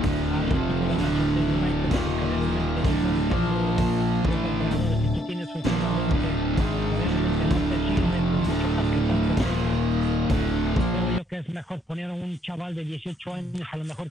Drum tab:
HH |o-o-o-o-|o-o-o-o-|o-o-o-o-|
SD |----o---|----o--o|----o--o|
BD |oo--o-oo|oo---oo-|oo--o-oo|